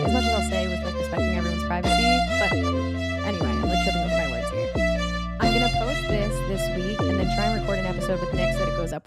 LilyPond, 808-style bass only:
\new Staff \with { instrumentName = "808-style bass" } { \clef bass \time 4/4 \key bes \lydian \tempo 4 = 134 d,2~ d,8 d,4. | bes,,4 f,16 bes,,16 f,2 d,8 | bes,,2 bes,16 bes,,16 bes,,4. | f,,4. f,,2 f,8 |
f,,2~ f,,8 f,,4. | }